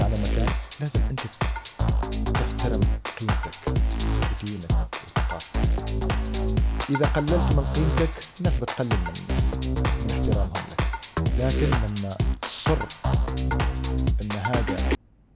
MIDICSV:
0, 0, Header, 1, 4, 480
1, 0, Start_track
1, 0, Key_signature, 0, "minor"
1, 0, Tempo, 468750
1, 11, Time_signature, 4, 2, 24, 8
1, 15309, End_track
2, 0, Start_track
2, 0, Title_t, "Detuned saw bass"
2, 0, Program_c, 0, 39
2, 11, Note_on_c, 0, 33, 94
2, 235, Note_off_c, 0, 33, 0
2, 251, Note_on_c, 0, 33, 90
2, 476, Note_off_c, 0, 33, 0
2, 971, Note_on_c, 0, 33, 101
2, 1091, Note_off_c, 0, 33, 0
2, 1834, Note_on_c, 0, 33, 94
2, 2051, Note_off_c, 0, 33, 0
2, 2890, Note_on_c, 0, 33, 96
2, 3011, Note_off_c, 0, 33, 0
2, 3850, Note_on_c, 0, 33, 99
2, 4075, Note_off_c, 0, 33, 0
2, 4091, Note_on_c, 0, 33, 96
2, 4315, Note_off_c, 0, 33, 0
2, 4811, Note_on_c, 0, 33, 94
2, 4931, Note_off_c, 0, 33, 0
2, 5675, Note_on_c, 0, 33, 100
2, 5892, Note_off_c, 0, 33, 0
2, 6729, Note_on_c, 0, 33, 93
2, 6955, Note_off_c, 0, 33, 0
2, 7449, Note_on_c, 0, 36, 96
2, 7675, Note_off_c, 0, 36, 0
2, 7690, Note_on_c, 0, 36, 93
2, 7915, Note_off_c, 0, 36, 0
2, 7930, Note_on_c, 0, 36, 99
2, 8155, Note_off_c, 0, 36, 0
2, 8650, Note_on_c, 0, 36, 95
2, 8771, Note_off_c, 0, 36, 0
2, 9513, Note_on_c, 0, 36, 102
2, 9731, Note_off_c, 0, 36, 0
2, 10571, Note_on_c, 0, 36, 101
2, 10691, Note_off_c, 0, 36, 0
2, 11530, Note_on_c, 0, 36, 94
2, 11755, Note_off_c, 0, 36, 0
2, 11769, Note_on_c, 0, 36, 96
2, 11994, Note_off_c, 0, 36, 0
2, 12490, Note_on_c, 0, 36, 98
2, 12611, Note_off_c, 0, 36, 0
2, 13353, Note_on_c, 0, 36, 99
2, 13571, Note_off_c, 0, 36, 0
2, 15131, Note_on_c, 0, 36, 97
2, 15309, Note_off_c, 0, 36, 0
2, 15309, End_track
3, 0, Start_track
3, 0, Title_t, "Wobble bass"
3, 0, Program_c, 1, 39
3, 2074, Note_on_c, 1, 33, 99
3, 2291, Note_off_c, 1, 33, 0
3, 2314, Note_on_c, 1, 33, 101
3, 2395, Note_off_c, 1, 33, 0
3, 2410, Note_on_c, 1, 33, 102
3, 2875, Note_off_c, 1, 33, 0
3, 3755, Note_on_c, 1, 36, 98
3, 3836, Note_off_c, 1, 36, 0
3, 5915, Note_on_c, 1, 33, 97
3, 6132, Note_off_c, 1, 33, 0
3, 6155, Note_on_c, 1, 33, 101
3, 6236, Note_off_c, 1, 33, 0
3, 6250, Note_on_c, 1, 33, 101
3, 6715, Note_off_c, 1, 33, 0
3, 9754, Note_on_c, 1, 36, 94
3, 9971, Note_off_c, 1, 36, 0
3, 9995, Note_on_c, 1, 36, 102
3, 10076, Note_off_c, 1, 36, 0
3, 10091, Note_on_c, 1, 36, 106
3, 10556, Note_off_c, 1, 36, 0
3, 11436, Note_on_c, 1, 40, 102
3, 11516, Note_off_c, 1, 40, 0
3, 13594, Note_on_c, 1, 36, 93
3, 13812, Note_off_c, 1, 36, 0
3, 13834, Note_on_c, 1, 36, 103
3, 13915, Note_off_c, 1, 36, 0
3, 13930, Note_on_c, 1, 36, 99
3, 14395, Note_off_c, 1, 36, 0
3, 15309, End_track
4, 0, Start_track
4, 0, Title_t, "Drums"
4, 11, Note_on_c, 9, 36, 123
4, 15, Note_on_c, 9, 82, 47
4, 113, Note_off_c, 9, 36, 0
4, 117, Note_off_c, 9, 82, 0
4, 158, Note_on_c, 9, 82, 34
4, 251, Note_on_c, 9, 46, 113
4, 254, Note_off_c, 9, 82, 0
4, 254, Note_on_c, 9, 82, 80
4, 353, Note_off_c, 9, 46, 0
4, 356, Note_off_c, 9, 82, 0
4, 398, Note_on_c, 9, 82, 37
4, 490, Note_on_c, 9, 36, 117
4, 494, Note_off_c, 9, 82, 0
4, 494, Note_on_c, 9, 82, 49
4, 495, Note_on_c, 9, 39, 126
4, 593, Note_off_c, 9, 36, 0
4, 597, Note_off_c, 9, 39, 0
4, 597, Note_off_c, 9, 82, 0
4, 639, Note_on_c, 9, 82, 31
4, 732, Note_on_c, 9, 46, 104
4, 735, Note_off_c, 9, 82, 0
4, 735, Note_on_c, 9, 82, 81
4, 834, Note_off_c, 9, 46, 0
4, 837, Note_off_c, 9, 82, 0
4, 878, Note_on_c, 9, 82, 37
4, 971, Note_on_c, 9, 36, 123
4, 975, Note_off_c, 9, 82, 0
4, 975, Note_on_c, 9, 82, 47
4, 1073, Note_off_c, 9, 36, 0
4, 1077, Note_off_c, 9, 82, 0
4, 1211, Note_on_c, 9, 46, 108
4, 1215, Note_on_c, 9, 39, 64
4, 1215, Note_on_c, 9, 82, 85
4, 1314, Note_off_c, 9, 46, 0
4, 1317, Note_off_c, 9, 82, 0
4, 1318, Note_off_c, 9, 39, 0
4, 1359, Note_on_c, 9, 82, 35
4, 1450, Note_on_c, 9, 36, 117
4, 1454, Note_off_c, 9, 82, 0
4, 1454, Note_on_c, 9, 39, 122
4, 1454, Note_on_c, 9, 82, 46
4, 1553, Note_off_c, 9, 36, 0
4, 1556, Note_off_c, 9, 82, 0
4, 1557, Note_off_c, 9, 39, 0
4, 1595, Note_on_c, 9, 76, 64
4, 1691, Note_on_c, 9, 46, 102
4, 1694, Note_on_c, 9, 82, 80
4, 1697, Note_off_c, 9, 76, 0
4, 1793, Note_off_c, 9, 46, 0
4, 1797, Note_off_c, 9, 82, 0
4, 1838, Note_on_c, 9, 82, 36
4, 1930, Note_on_c, 9, 36, 124
4, 1934, Note_off_c, 9, 82, 0
4, 1934, Note_on_c, 9, 82, 44
4, 2032, Note_off_c, 9, 36, 0
4, 2037, Note_off_c, 9, 82, 0
4, 2078, Note_on_c, 9, 82, 32
4, 2171, Note_on_c, 9, 46, 114
4, 2174, Note_off_c, 9, 82, 0
4, 2174, Note_on_c, 9, 82, 81
4, 2273, Note_off_c, 9, 46, 0
4, 2277, Note_off_c, 9, 82, 0
4, 2317, Note_on_c, 9, 82, 35
4, 2410, Note_on_c, 9, 36, 113
4, 2414, Note_off_c, 9, 82, 0
4, 2414, Note_on_c, 9, 39, 126
4, 2414, Note_on_c, 9, 82, 44
4, 2513, Note_off_c, 9, 36, 0
4, 2516, Note_off_c, 9, 82, 0
4, 2517, Note_off_c, 9, 39, 0
4, 2558, Note_on_c, 9, 82, 29
4, 2651, Note_on_c, 9, 46, 110
4, 2654, Note_off_c, 9, 82, 0
4, 2654, Note_on_c, 9, 82, 79
4, 2753, Note_off_c, 9, 46, 0
4, 2757, Note_off_c, 9, 82, 0
4, 2797, Note_on_c, 9, 82, 37
4, 2890, Note_on_c, 9, 36, 123
4, 2895, Note_off_c, 9, 82, 0
4, 2895, Note_on_c, 9, 82, 46
4, 2993, Note_off_c, 9, 36, 0
4, 2997, Note_off_c, 9, 82, 0
4, 3131, Note_on_c, 9, 46, 112
4, 3134, Note_on_c, 9, 82, 80
4, 3135, Note_on_c, 9, 39, 68
4, 3233, Note_off_c, 9, 46, 0
4, 3237, Note_off_c, 9, 39, 0
4, 3237, Note_off_c, 9, 82, 0
4, 3278, Note_on_c, 9, 82, 34
4, 3370, Note_on_c, 9, 36, 124
4, 3375, Note_off_c, 9, 82, 0
4, 3375, Note_on_c, 9, 39, 127
4, 3375, Note_on_c, 9, 82, 44
4, 3473, Note_off_c, 9, 36, 0
4, 3477, Note_off_c, 9, 39, 0
4, 3477, Note_off_c, 9, 82, 0
4, 3514, Note_on_c, 9, 76, 62
4, 3611, Note_on_c, 9, 46, 108
4, 3614, Note_on_c, 9, 82, 79
4, 3616, Note_off_c, 9, 76, 0
4, 3713, Note_off_c, 9, 46, 0
4, 3717, Note_off_c, 9, 82, 0
4, 3758, Note_on_c, 9, 82, 34
4, 3850, Note_on_c, 9, 36, 123
4, 3854, Note_off_c, 9, 82, 0
4, 3854, Note_on_c, 9, 82, 44
4, 3953, Note_off_c, 9, 36, 0
4, 3956, Note_off_c, 9, 82, 0
4, 3999, Note_on_c, 9, 82, 32
4, 4091, Note_on_c, 9, 46, 121
4, 4095, Note_off_c, 9, 82, 0
4, 4095, Note_on_c, 9, 82, 80
4, 4194, Note_off_c, 9, 46, 0
4, 4197, Note_off_c, 9, 82, 0
4, 4239, Note_on_c, 9, 82, 34
4, 4330, Note_on_c, 9, 36, 121
4, 4335, Note_off_c, 9, 82, 0
4, 4335, Note_on_c, 9, 39, 124
4, 4335, Note_on_c, 9, 82, 45
4, 4433, Note_off_c, 9, 36, 0
4, 4438, Note_off_c, 9, 39, 0
4, 4438, Note_off_c, 9, 82, 0
4, 4479, Note_on_c, 9, 82, 29
4, 4571, Note_on_c, 9, 46, 112
4, 4575, Note_off_c, 9, 82, 0
4, 4575, Note_on_c, 9, 82, 75
4, 4674, Note_off_c, 9, 46, 0
4, 4677, Note_off_c, 9, 82, 0
4, 4719, Note_on_c, 9, 82, 33
4, 4810, Note_on_c, 9, 36, 127
4, 4815, Note_off_c, 9, 82, 0
4, 4815, Note_on_c, 9, 82, 46
4, 4913, Note_off_c, 9, 36, 0
4, 4918, Note_off_c, 9, 82, 0
4, 5051, Note_on_c, 9, 46, 111
4, 5055, Note_on_c, 9, 39, 66
4, 5055, Note_on_c, 9, 82, 75
4, 5154, Note_off_c, 9, 46, 0
4, 5157, Note_off_c, 9, 82, 0
4, 5158, Note_off_c, 9, 39, 0
4, 5199, Note_on_c, 9, 82, 32
4, 5290, Note_on_c, 9, 36, 124
4, 5294, Note_off_c, 9, 82, 0
4, 5294, Note_on_c, 9, 39, 120
4, 5294, Note_on_c, 9, 82, 42
4, 5393, Note_off_c, 9, 36, 0
4, 5397, Note_off_c, 9, 39, 0
4, 5397, Note_off_c, 9, 82, 0
4, 5434, Note_on_c, 9, 76, 63
4, 5530, Note_on_c, 9, 46, 116
4, 5533, Note_on_c, 9, 82, 78
4, 5537, Note_off_c, 9, 76, 0
4, 5633, Note_off_c, 9, 46, 0
4, 5636, Note_off_c, 9, 82, 0
4, 5677, Note_on_c, 9, 82, 33
4, 5770, Note_on_c, 9, 36, 124
4, 5774, Note_off_c, 9, 82, 0
4, 5774, Note_on_c, 9, 82, 43
4, 5872, Note_off_c, 9, 36, 0
4, 5876, Note_off_c, 9, 82, 0
4, 5918, Note_on_c, 9, 82, 29
4, 6010, Note_on_c, 9, 46, 114
4, 6014, Note_off_c, 9, 82, 0
4, 6014, Note_on_c, 9, 82, 80
4, 6113, Note_off_c, 9, 46, 0
4, 6116, Note_off_c, 9, 82, 0
4, 6158, Note_on_c, 9, 82, 33
4, 6250, Note_on_c, 9, 36, 118
4, 6255, Note_off_c, 9, 82, 0
4, 6255, Note_on_c, 9, 39, 117
4, 6255, Note_on_c, 9, 82, 45
4, 6352, Note_off_c, 9, 36, 0
4, 6357, Note_off_c, 9, 82, 0
4, 6358, Note_off_c, 9, 39, 0
4, 6399, Note_on_c, 9, 82, 28
4, 6491, Note_on_c, 9, 46, 107
4, 6494, Note_off_c, 9, 82, 0
4, 6494, Note_on_c, 9, 82, 74
4, 6593, Note_off_c, 9, 46, 0
4, 6597, Note_off_c, 9, 82, 0
4, 6638, Note_on_c, 9, 82, 34
4, 6730, Note_on_c, 9, 36, 126
4, 6734, Note_off_c, 9, 82, 0
4, 6734, Note_on_c, 9, 82, 45
4, 6832, Note_off_c, 9, 36, 0
4, 6837, Note_off_c, 9, 82, 0
4, 6971, Note_on_c, 9, 46, 109
4, 6975, Note_on_c, 9, 39, 62
4, 6975, Note_on_c, 9, 82, 73
4, 7074, Note_off_c, 9, 46, 0
4, 7077, Note_off_c, 9, 39, 0
4, 7077, Note_off_c, 9, 82, 0
4, 7115, Note_on_c, 9, 76, 85
4, 7118, Note_on_c, 9, 82, 34
4, 7210, Note_on_c, 9, 36, 123
4, 7215, Note_off_c, 9, 82, 0
4, 7215, Note_on_c, 9, 39, 115
4, 7215, Note_on_c, 9, 82, 41
4, 7218, Note_off_c, 9, 76, 0
4, 7312, Note_off_c, 9, 36, 0
4, 7317, Note_off_c, 9, 39, 0
4, 7317, Note_off_c, 9, 82, 0
4, 7355, Note_on_c, 9, 76, 63
4, 7450, Note_on_c, 9, 46, 109
4, 7454, Note_on_c, 9, 82, 72
4, 7457, Note_off_c, 9, 76, 0
4, 7553, Note_off_c, 9, 46, 0
4, 7556, Note_off_c, 9, 82, 0
4, 7598, Note_on_c, 9, 82, 32
4, 7690, Note_on_c, 9, 36, 123
4, 7694, Note_off_c, 9, 82, 0
4, 7694, Note_on_c, 9, 82, 42
4, 7793, Note_off_c, 9, 36, 0
4, 7797, Note_off_c, 9, 82, 0
4, 7837, Note_on_c, 9, 82, 30
4, 7930, Note_on_c, 9, 46, 109
4, 7934, Note_off_c, 9, 82, 0
4, 7934, Note_on_c, 9, 82, 79
4, 8033, Note_off_c, 9, 46, 0
4, 8036, Note_off_c, 9, 82, 0
4, 8078, Note_on_c, 9, 82, 33
4, 8170, Note_on_c, 9, 36, 114
4, 8175, Note_off_c, 9, 82, 0
4, 8175, Note_on_c, 9, 39, 120
4, 8175, Note_on_c, 9, 82, 43
4, 8273, Note_off_c, 9, 36, 0
4, 8277, Note_off_c, 9, 39, 0
4, 8277, Note_off_c, 9, 82, 0
4, 8318, Note_on_c, 9, 82, 28
4, 8411, Note_on_c, 9, 46, 108
4, 8415, Note_off_c, 9, 82, 0
4, 8415, Note_on_c, 9, 82, 78
4, 8514, Note_off_c, 9, 46, 0
4, 8517, Note_off_c, 9, 82, 0
4, 8559, Note_on_c, 9, 82, 32
4, 8650, Note_on_c, 9, 36, 122
4, 8654, Note_off_c, 9, 82, 0
4, 8654, Note_on_c, 9, 82, 42
4, 8753, Note_off_c, 9, 36, 0
4, 8757, Note_off_c, 9, 82, 0
4, 8892, Note_on_c, 9, 46, 108
4, 8895, Note_on_c, 9, 39, 59
4, 8895, Note_on_c, 9, 82, 79
4, 8994, Note_off_c, 9, 46, 0
4, 8997, Note_off_c, 9, 82, 0
4, 8998, Note_off_c, 9, 39, 0
4, 9038, Note_on_c, 9, 82, 32
4, 9130, Note_on_c, 9, 36, 121
4, 9134, Note_off_c, 9, 82, 0
4, 9134, Note_on_c, 9, 82, 42
4, 9135, Note_on_c, 9, 39, 109
4, 9233, Note_off_c, 9, 36, 0
4, 9237, Note_off_c, 9, 39, 0
4, 9237, Note_off_c, 9, 82, 0
4, 9275, Note_on_c, 9, 76, 69
4, 9372, Note_on_c, 9, 46, 105
4, 9375, Note_on_c, 9, 82, 75
4, 9377, Note_off_c, 9, 76, 0
4, 9474, Note_off_c, 9, 46, 0
4, 9477, Note_off_c, 9, 82, 0
4, 9519, Note_on_c, 9, 82, 32
4, 9611, Note_on_c, 9, 36, 114
4, 9614, Note_off_c, 9, 82, 0
4, 9614, Note_on_c, 9, 82, 46
4, 9713, Note_off_c, 9, 36, 0
4, 9717, Note_off_c, 9, 82, 0
4, 9759, Note_on_c, 9, 82, 31
4, 9852, Note_on_c, 9, 46, 108
4, 9855, Note_off_c, 9, 82, 0
4, 9855, Note_on_c, 9, 82, 80
4, 9954, Note_off_c, 9, 46, 0
4, 9957, Note_off_c, 9, 82, 0
4, 9998, Note_on_c, 9, 82, 35
4, 10091, Note_on_c, 9, 36, 111
4, 10094, Note_off_c, 9, 82, 0
4, 10094, Note_on_c, 9, 39, 116
4, 10094, Note_on_c, 9, 82, 46
4, 10193, Note_off_c, 9, 36, 0
4, 10196, Note_off_c, 9, 39, 0
4, 10196, Note_off_c, 9, 82, 0
4, 10238, Note_on_c, 9, 82, 30
4, 10330, Note_on_c, 9, 46, 102
4, 10333, Note_off_c, 9, 82, 0
4, 10333, Note_on_c, 9, 82, 82
4, 10432, Note_off_c, 9, 46, 0
4, 10436, Note_off_c, 9, 82, 0
4, 10478, Note_on_c, 9, 82, 35
4, 10571, Note_on_c, 9, 36, 118
4, 10574, Note_off_c, 9, 82, 0
4, 10574, Note_on_c, 9, 82, 44
4, 10673, Note_off_c, 9, 36, 0
4, 10676, Note_off_c, 9, 82, 0
4, 10810, Note_on_c, 9, 46, 102
4, 10813, Note_on_c, 9, 82, 79
4, 10814, Note_on_c, 9, 39, 59
4, 10912, Note_off_c, 9, 46, 0
4, 10916, Note_off_c, 9, 39, 0
4, 10916, Note_off_c, 9, 82, 0
4, 10957, Note_on_c, 9, 82, 34
4, 11050, Note_on_c, 9, 36, 114
4, 11053, Note_off_c, 9, 82, 0
4, 11053, Note_on_c, 9, 82, 44
4, 11054, Note_on_c, 9, 39, 114
4, 11153, Note_off_c, 9, 36, 0
4, 11156, Note_off_c, 9, 39, 0
4, 11156, Note_off_c, 9, 82, 0
4, 11194, Note_on_c, 9, 76, 71
4, 11291, Note_on_c, 9, 46, 103
4, 11294, Note_on_c, 9, 82, 74
4, 11297, Note_off_c, 9, 76, 0
4, 11393, Note_off_c, 9, 46, 0
4, 11397, Note_off_c, 9, 82, 0
4, 11437, Note_on_c, 9, 82, 35
4, 11530, Note_on_c, 9, 36, 114
4, 11534, Note_off_c, 9, 82, 0
4, 11534, Note_on_c, 9, 82, 46
4, 11633, Note_off_c, 9, 36, 0
4, 11637, Note_off_c, 9, 82, 0
4, 11678, Note_on_c, 9, 82, 33
4, 11771, Note_on_c, 9, 46, 103
4, 11774, Note_off_c, 9, 82, 0
4, 11774, Note_on_c, 9, 82, 86
4, 11873, Note_off_c, 9, 46, 0
4, 11876, Note_off_c, 9, 82, 0
4, 11917, Note_on_c, 9, 82, 36
4, 12010, Note_on_c, 9, 36, 109
4, 12014, Note_off_c, 9, 82, 0
4, 12014, Note_on_c, 9, 39, 116
4, 12014, Note_on_c, 9, 82, 47
4, 12113, Note_off_c, 9, 36, 0
4, 12116, Note_off_c, 9, 82, 0
4, 12117, Note_off_c, 9, 39, 0
4, 12158, Note_on_c, 9, 82, 30
4, 12250, Note_on_c, 9, 46, 107
4, 12253, Note_off_c, 9, 82, 0
4, 12253, Note_on_c, 9, 82, 83
4, 12352, Note_off_c, 9, 46, 0
4, 12356, Note_off_c, 9, 82, 0
4, 12397, Note_on_c, 9, 82, 36
4, 12490, Note_on_c, 9, 36, 114
4, 12494, Note_off_c, 9, 82, 0
4, 12494, Note_on_c, 9, 82, 49
4, 12593, Note_off_c, 9, 36, 0
4, 12597, Note_off_c, 9, 82, 0
4, 12731, Note_on_c, 9, 46, 99
4, 12734, Note_on_c, 9, 39, 58
4, 12734, Note_on_c, 9, 82, 83
4, 12833, Note_off_c, 9, 46, 0
4, 12837, Note_off_c, 9, 39, 0
4, 12837, Note_off_c, 9, 82, 0
4, 12878, Note_on_c, 9, 82, 35
4, 12970, Note_on_c, 9, 36, 109
4, 12974, Note_off_c, 9, 82, 0
4, 12974, Note_on_c, 9, 82, 46
4, 12975, Note_on_c, 9, 39, 118
4, 13072, Note_off_c, 9, 36, 0
4, 13077, Note_off_c, 9, 39, 0
4, 13077, Note_off_c, 9, 82, 0
4, 13115, Note_on_c, 9, 76, 73
4, 13211, Note_on_c, 9, 46, 100
4, 13214, Note_on_c, 9, 82, 83
4, 13217, Note_off_c, 9, 76, 0
4, 13313, Note_off_c, 9, 46, 0
4, 13316, Note_off_c, 9, 82, 0
4, 13358, Note_on_c, 9, 82, 36
4, 13450, Note_on_c, 9, 36, 120
4, 13454, Note_off_c, 9, 82, 0
4, 13454, Note_on_c, 9, 82, 49
4, 13553, Note_off_c, 9, 36, 0
4, 13557, Note_off_c, 9, 82, 0
4, 13598, Note_on_c, 9, 82, 33
4, 13690, Note_on_c, 9, 46, 107
4, 13694, Note_off_c, 9, 82, 0
4, 13694, Note_on_c, 9, 82, 88
4, 13793, Note_off_c, 9, 46, 0
4, 13796, Note_off_c, 9, 82, 0
4, 13834, Note_on_c, 9, 76, 63
4, 13837, Note_on_c, 9, 82, 36
4, 13930, Note_on_c, 9, 36, 106
4, 13934, Note_off_c, 9, 82, 0
4, 13934, Note_on_c, 9, 39, 124
4, 13934, Note_on_c, 9, 82, 49
4, 13936, Note_off_c, 9, 76, 0
4, 14032, Note_off_c, 9, 36, 0
4, 14036, Note_off_c, 9, 82, 0
4, 14037, Note_off_c, 9, 39, 0
4, 14078, Note_on_c, 9, 82, 31
4, 14171, Note_on_c, 9, 46, 103
4, 14175, Note_off_c, 9, 82, 0
4, 14175, Note_on_c, 9, 82, 84
4, 14274, Note_off_c, 9, 46, 0
4, 14277, Note_off_c, 9, 82, 0
4, 14318, Note_on_c, 9, 82, 37
4, 14410, Note_on_c, 9, 36, 116
4, 14414, Note_off_c, 9, 82, 0
4, 14414, Note_on_c, 9, 82, 48
4, 14513, Note_off_c, 9, 36, 0
4, 14517, Note_off_c, 9, 82, 0
4, 14556, Note_on_c, 9, 46, 64
4, 14559, Note_on_c, 9, 82, 33
4, 14652, Note_off_c, 9, 46, 0
4, 14652, Note_on_c, 9, 46, 109
4, 14655, Note_off_c, 9, 82, 0
4, 14655, Note_on_c, 9, 39, 64
4, 14655, Note_on_c, 9, 82, 85
4, 14754, Note_off_c, 9, 46, 0
4, 14757, Note_off_c, 9, 82, 0
4, 14758, Note_off_c, 9, 39, 0
4, 14796, Note_on_c, 9, 76, 88
4, 14799, Note_on_c, 9, 82, 35
4, 14891, Note_on_c, 9, 36, 121
4, 14892, Note_on_c, 9, 38, 64
4, 14896, Note_off_c, 9, 82, 0
4, 14896, Note_on_c, 9, 39, 116
4, 14896, Note_on_c, 9, 82, 48
4, 14898, Note_off_c, 9, 76, 0
4, 14993, Note_off_c, 9, 36, 0
4, 14995, Note_off_c, 9, 38, 0
4, 14998, Note_off_c, 9, 82, 0
4, 14999, Note_off_c, 9, 39, 0
4, 15036, Note_on_c, 9, 38, 63
4, 15036, Note_on_c, 9, 76, 68
4, 15132, Note_on_c, 9, 46, 102
4, 15135, Note_on_c, 9, 82, 84
4, 15138, Note_off_c, 9, 38, 0
4, 15138, Note_off_c, 9, 76, 0
4, 15234, Note_off_c, 9, 46, 0
4, 15238, Note_off_c, 9, 82, 0
4, 15276, Note_on_c, 9, 38, 84
4, 15309, Note_off_c, 9, 38, 0
4, 15309, End_track
0, 0, End_of_file